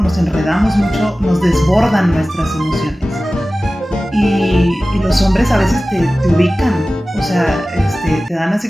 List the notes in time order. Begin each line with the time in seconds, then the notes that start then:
0.01 D#2 D#3 G3 A#3 D4 G4
0.32 D2 D#3 G3 A#3 D4 G4
0.51 F5
0.62 A1 D#3 G3 A#3 D4 G4 G5
0.80 A#3 D4 G4 F5
0.90 A#1 D#3 G3 A#3 D4 G4
1.20 D2 D3 F3 C4 D4 A4
1.41 B5
1.51 C2 D3 F3 C4 D4 A4 C6
1.70 B5
1.81 G2 D3 F3 B3 D4 G4
2.00 B3 D4 G4
2.10 F2 D3 F3 B3 D4 G4
2.29 D6
2.41 D#2 C3 G3 A#3 D#4 G4 D#6
2.59 C6
2.71 A#2 C3 G3 A#3 D#4 G4
2.89 muted upright bass stroke
3.02 A2 C3 G3 A#3 D#4 G4
3.12 F5
3.19 A#3 D#4 G4
3.23 D#5
3.32 G2 C3 G3 A#3 D#4 G4 D5
3.50 G5
3.62 F2 F3 G#3 C#4 F4 A#4 G#5
3.81 C5
3.91 C#2 F3 G#3 C#4 F4 A#4 F5
4.11 G#5
4.21 A1 E3 G3 C#4 E4 A4 G5
4.38 C#4 E4 A4 G#5
4.51 B1 E3 G3 C#4 E4 A4 A5
4.67 B5, muted upright bass stroke
4.80 G#1 D#3 G3 C4 D#4 G#4 C6
5.00 D#5
5.09 G1 D#3 G3 C4 D#4 G#4 G5
5.30 A#5
5.38 G#1 D#3 G3 C4 D#4 G#4
5.43 C6
5.55 C4 D#4 G#4 A#5
5.68 A#1 D#3 G3 C4 D#4 G#4
5.73 G#5
5.87 G5
5.98 C2 C3 G3 A#3 D#4 G4 A5
6.18 C5
6.28 G2 C3 G3 A#3 D#4 G4 D#5
6.48 G5
6.58 F2 F3 C4 D#4 A4 A5
6.75 C4 D#4 A4
6.87 A2 F3 C4 D#4 A4
7.06 F#5
7.17 A#2 D3 F3 A#3 D4 G4 G5
7.35 A#4
7.46 F2 D3 F3 A#3 D4 G4 D5
7.66 F5
7.76 G2 D3 F3 A#3 D4 G4 G5
7.94 A#3 D4 G4 A5, muted upright bass stroke
8.06 A#2 D3 F3 A#3 D4 G4 G#5
8.24 A5